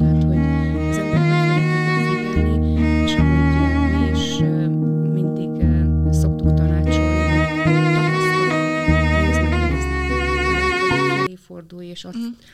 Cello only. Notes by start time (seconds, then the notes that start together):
0.34 C#4
0.78 D#4
1.17 F4
1.58 F#4
2.78 D#4
3.20 C#4
6.87 D#4
7.67 F4
8.07 F#4
8.50 D#4
9.52 F4
9.73 F#4